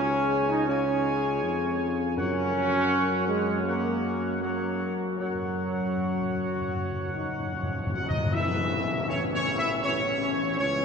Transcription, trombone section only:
0, 0, Header, 1, 2, 480
1, 0, Start_track
1, 0, Key_signature, 6, "major"
1, 0, Tempo, 745342
1, 1400, Time_signature, 4, 2, 24, 8
1, 2844, Tempo, 784314
1, 5244, Tempo, 747198
1, 6856, End_track
2, 0, Start_track
2, 0, Title_t, "Trombone section"
2, 0, Program_c, 0, 61
2, 0, Note_on_c, 0, 61, 104
2, 294, Note_off_c, 0, 61, 0
2, 317, Note_on_c, 0, 63, 97
2, 430, Note_off_c, 0, 63, 0
2, 434, Note_on_c, 0, 61, 90
2, 892, Note_off_c, 0, 61, 0
2, 1390, Note_on_c, 0, 61, 124
2, 2087, Note_off_c, 0, 61, 0
2, 2111, Note_on_c, 0, 56, 96
2, 2346, Note_on_c, 0, 58, 77
2, 2354, Note_off_c, 0, 56, 0
2, 2839, Note_off_c, 0, 58, 0
2, 2840, Note_on_c, 0, 54, 78
2, 3292, Note_off_c, 0, 54, 0
2, 3318, Note_on_c, 0, 54, 85
2, 4736, Note_off_c, 0, 54, 0
2, 5245, Note_on_c, 0, 49, 74
2, 5246, Note_on_c, 0, 52, 76
2, 5703, Note_off_c, 0, 49, 0
2, 5704, Note_off_c, 0, 52, 0
2, 5726, Note_on_c, 0, 49, 69
2, 5729, Note_on_c, 0, 52, 72
2, 6180, Note_off_c, 0, 49, 0
2, 6181, Note_off_c, 0, 52, 0
2, 6204, Note_on_c, 0, 52, 66
2, 6205, Note_on_c, 0, 49, 65
2, 6657, Note_off_c, 0, 49, 0
2, 6657, Note_off_c, 0, 52, 0
2, 6683, Note_on_c, 0, 52, 68
2, 6684, Note_on_c, 0, 49, 70
2, 6856, Note_off_c, 0, 49, 0
2, 6856, Note_off_c, 0, 52, 0
2, 6856, End_track
0, 0, End_of_file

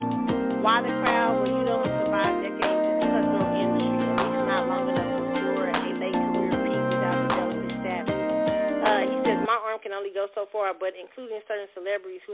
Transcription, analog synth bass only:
0, 0, Header, 1, 2, 480
1, 0, Start_track
1, 0, Tempo, 779221
1, 180, Time_signature, 4, 2, 24, 8
1, 5827, End_track
2, 0, Start_track
2, 0, Title_t, "Analog synth bass"
2, 0, Program_c, 0, 38
2, 0, Note_on_c, 0, 46, 90
2, 96, Note_off_c, 0, 46, 0
2, 179, Note_on_c, 0, 36, 96
2, 259, Note_off_c, 0, 36, 0
2, 309, Note_on_c, 0, 48, 80
2, 660, Note_on_c, 0, 36, 91
2, 669, Note_off_c, 0, 48, 0
2, 740, Note_off_c, 0, 36, 0
2, 788, Note_on_c, 0, 36, 82
2, 1072, Note_off_c, 0, 36, 0
2, 1138, Note_on_c, 0, 48, 102
2, 1219, Note_off_c, 0, 48, 0
2, 1269, Note_on_c, 0, 36, 97
2, 1338, Note_off_c, 0, 36, 0
2, 1988, Note_on_c, 0, 34, 95
2, 2057, Note_off_c, 0, 34, 0
2, 2099, Note_on_c, 0, 34, 97
2, 2179, Note_off_c, 0, 34, 0
2, 2228, Note_on_c, 0, 46, 80
2, 2579, Note_on_c, 0, 34, 88
2, 2588, Note_off_c, 0, 46, 0
2, 2659, Note_off_c, 0, 34, 0
2, 2708, Note_on_c, 0, 34, 77
2, 2992, Note_off_c, 0, 34, 0
2, 3059, Note_on_c, 0, 46, 104
2, 3139, Note_off_c, 0, 46, 0
2, 3189, Note_on_c, 0, 34, 96
2, 3258, Note_off_c, 0, 34, 0
2, 3907, Note_on_c, 0, 34, 97
2, 3977, Note_off_c, 0, 34, 0
2, 4019, Note_on_c, 0, 36, 93
2, 4099, Note_off_c, 0, 36, 0
2, 4148, Note_on_c, 0, 48, 82
2, 4500, Note_on_c, 0, 36, 89
2, 4509, Note_off_c, 0, 48, 0
2, 4580, Note_off_c, 0, 36, 0
2, 4628, Note_on_c, 0, 36, 80
2, 4912, Note_off_c, 0, 36, 0
2, 4978, Note_on_c, 0, 48, 101
2, 5059, Note_off_c, 0, 48, 0
2, 5109, Note_on_c, 0, 36, 100
2, 5178, Note_off_c, 0, 36, 0
2, 5827, End_track
0, 0, End_of_file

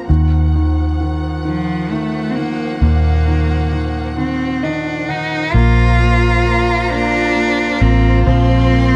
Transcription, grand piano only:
0, 0, Header, 1, 2, 480
1, 0, Start_track
1, 0, Key_signature, -2, "major"
1, 0, Tempo, 907716
1, 47, Time_signature, 6, 3, 24, 8
1, 4733, End_track
2, 0, Start_track
2, 0, Title_t, "Grand piano"
2, 0, Program_c, 0, 0
2, 0, Control_c, 0, 64, 127
2, 0, Note_on_c, 0, 58, 43
2, 0, Note_on_c, 0, 65, 42
2, 47, Note_on_c, 0, 51, 52
2, 53, Control_c, 0, 64, 0
2, 55, Note_off_c, 0, 58, 0
2, 55, Note_off_c, 0, 65, 0
2, 132, Control_c, 0, 64, 127
2, 285, Note_off_c, 0, 51, 0
2, 293, Note_on_c, 0, 51, 44
2, 523, Note_off_c, 0, 51, 0
2, 531, Note_on_c, 0, 51, 47
2, 759, Note_off_c, 0, 51, 0
2, 766, Note_on_c, 0, 51, 44
2, 1007, Note_off_c, 0, 51, 0
2, 1015, Note_on_c, 0, 51, 45
2, 1247, Note_off_c, 0, 51, 0
2, 1255, Note_on_c, 0, 51, 40
2, 1490, Note_on_c, 0, 46, 48
2, 1725, Note_off_c, 0, 51, 0
2, 1733, Note_on_c, 0, 51, 42
2, 1961, Note_off_c, 0, 51, 0
2, 1969, Note_on_c, 0, 51, 39
2, 2201, Note_off_c, 0, 51, 0
2, 2209, Note_on_c, 0, 51, 45
2, 2442, Note_off_c, 0, 51, 0
2, 2448, Note_on_c, 0, 75, 53
2, 2449, Note_on_c, 0, 51, 44
2, 2672, Note_off_c, 0, 75, 0
2, 2681, Note_off_c, 0, 51, 0
2, 2689, Note_on_c, 0, 51, 38
2, 2689, Note_on_c, 0, 78, 50
2, 2908, Note_off_c, 0, 46, 0
2, 2912, Note_off_c, 0, 78, 0
2, 2922, Note_off_c, 0, 51, 0
2, 2927, Note_on_c, 0, 58, 63
2, 2935, Control_c, 0, 64, 0
2, 3014, Control_c, 0, 64, 127
2, 3164, Note_off_c, 0, 58, 0
2, 3172, Note_on_c, 0, 58, 52
2, 3402, Note_off_c, 0, 58, 0
2, 3410, Note_on_c, 0, 58, 53
2, 3649, Note_off_c, 0, 58, 0
2, 3657, Note_on_c, 0, 58, 55
2, 3884, Note_off_c, 0, 58, 0
2, 3892, Note_on_c, 0, 58, 56
2, 4123, Note_off_c, 0, 58, 0
2, 4131, Note_on_c, 0, 58, 48
2, 4372, Note_on_c, 0, 53, 61
2, 4603, Note_off_c, 0, 58, 0
2, 4611, Note_on_c, 0, 58, 58
2, 4733, Note_off_c, 0, 53, 0
2, 4733, Note_off_c, 0, 58, 0
2, 4733, End_track
0, 0, End_of_file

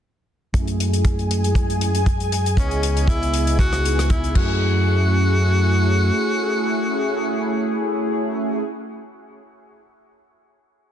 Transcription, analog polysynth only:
0, 0, Header, 1, 2, 480
1, 0, Start_track
1, 0, Tempo, 508475
1, 513, Time_signature, 4, 2, 24, 8
1, 10307, End_track
2, 0, Start_track
2, 0, Title_t, "Analog polysynth"
2, 0, Program_c, 0, 90
2, 499, Note_on_c, 0, 57, 86
2, 505, Note_on_c, 0, 61, 77
2, 512, Note_on_c, 0, 64, 78
2, 518, Note_on_c, 0, 68, 93
2, 1804, Note_off_c, 0, 57, 0
2, 1807, Note_off_c, 0, 61, 0
2, 1810, Note_off_c, 0, 64, 0
2, 1813, Note_off_c, 0, 68, 0
2, 1833, Note_on_c, 0, 57, 68
2, 1837, Note_on_c, 0, 61, 63
2, 1839, Note_on_c, 0, 64, 62
2, 1843, Note_on_c, 0, 68, 75
2, 1895, Note_off_c, 0, 57, 0
2, 1896, Note_off_c, 0, 61, 0
2, 1897, Note_off_c, 0, 64, 0
2, 1900, Note_off_c, 0, 68, 0
2, 2422, Note_on_c, 0, 59, 80
2, 2429, Note_on_c, 0, 75, 74
2, 2435, Note_on_c, 0, 64, 71
2, 2441, Note_on_c, 0, 68, 90
2, 3601, Note_off_c, 0, 59, 0
2, 3604, Note_off_c, 0, 75, 0
2, 3607, Note_off_c, 0, 64, 0
2, 3610, Note_off_c, 0, 68, 0
2, 3621, Note_on_c, 0, 59, 78
2, 3629, Note_on_c, 0, 63, 70
2, 3635, Note_on_c, 0, 64, 74
2, 3641, Note_on_c, 0, 68, 86
2, 4099, Note_on_c, 0, 57, 83
2, 4106, Note_off_c, 0, 64, 0
2, 4107, Note_off_c, 0, 59, 0
2, 4107, Note_on_c, 0, 61, 74
2, 4111, Note_off_c, 0, 63, 0
2, 4115, Note_off_c, 0, 68, 0
2, 4117, Note_on_c, 0, 64, 75
2, 4126, Note_on_c, 0, 68, 90
2, 8136, Note_off_c, 0, 57, 0
2, 8144, Note_off_c, 0, 61, 0
2, 8154, Note_off_c, 0, 64, 0
2, 8163, Note_off_c, 0, 68, 0
2, 10307, End_track
0, 0, End_of_file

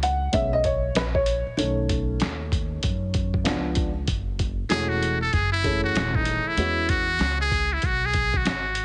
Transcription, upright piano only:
0, 0, Header, 1, 2, 480
1, 0, Start_track
1, 0, Tempo, 625000
1, 1213, Time_signature, 4, 2, 24, 8
1, 6791, End_track
2, 0, Start_track
2, 0, Title_t, "Upright piano"
2, 0, Program_c, 0, 0
2, 25, Note_on_c, 0, 78, 98
2, 248, Note_on_c, 0, 56, 52
2, 250, Note_on_c, 0, 59, 45
2, 252, Note_on_c, 0, 61, 52
2, 258, Note_on_c, 0, 76, 94
2, 266, Note_off_c, 0, 78, 0
2, 408, Note_on_c, 0, 75, 107
2, 411, Note_off_c, 0, 76, 0
2, 466, Note_off_c, 0, 56, 0
2, 467, Note_off_c, 0, 59, 0
2, 469, Note_off_c, 0, 61, 0
2, 498, Note_off_c, 0, 75, 0
2, 499, Note_on_c, 0, 73, 81
2, 740, Note_on_c, 0, 71, 79
2, 743, Note_off_c, 0, 73, 0
2, 779, Note_off_c, 0, 71, 0
2, 881, Note_on_c, 0, 73, 79
2, 1208, Note_on_c, 0, 51, 51
2, 1211, Note_on_c, 0, 57, 49
2, 1216, Note_on_c, 0, 61, 61
2, 1332, Note_off_c, 0, 73, 0
2, 2620, Note_off_c, 0, 51, 0
2, 2621, Note_off_c, 0, 57, 0
2, 2624, Note_off_c, 0, 61, 0
2, 2643, Note_on_c, 0, 53, 52
2, 2647, Note_on_c, 0, 59, 51
2, 2652, Note_on_c, 0, 62, 54
2, 2991, Note_off_c, 0, 53, 0
2, 2993, Note_off_c, 0, 59, 0
2, 2996, Note_off_c, 0, 62, 0
2, 3603, Note_on_c, 0, 52, 74
2, 3610, Note_on_c, 0, 56, 68
2, 3614, Note_on_c, 0, 57, 69
2, 3617, Note_on_c, 0, 61, 61
2, 3621, Note_on_c, 0, 66, 77
2, 3969, Note_off_c, 0, 52, 0
2, 3972, Note_off_c, 0, 56, 0
2, 3974, Note_off_c, 0, 57, 0
2, 3976, Note_off_c, 0, 61, 0
2, 3978, Note_off_c, 0, 66, 0
2, 4326, Note_on_c, 0, 52, 68
2, 4331, Note_on_c, 0, 68, 55
2, 4335, Note_on_c, 0, 57, 54
2, 4341, Note_on_c, 0, 61, 60
2, 4343, Note_on_c, 0, 69, 73
2, 5014, Note_off_c, 0, 52, 0
2, 5016, Note_off_c, 0, 68, 0
2, 5019, Note_off_c, 0, 57, 0
2, 5022, Note_off_c, 0, 61, 0
2, 5022, Note_off_c, 0, 69, 0
2, 5042, Note_on_c, 0, 52, 55
2, 5047, Note_on_c, 0, 56, 56
2, 5052, Note_on_c, 0, 59, 59
2, 5056, Note_on_c, 0, 61, 51
2, 5064, Note_on_c, 0, 66, 64
2, 5408, Note_off_c, 0, 52, 0
2, 5411, Note_off_c, 0, 56, 0
2, 5413, Note_off_c, 0, 59, 0
2, 5415, Note_off_c, 0, 61, 0
2, 5419, Note_off_c, 0, 66, 0
2, 6791, End_track
0, 0, End_of_file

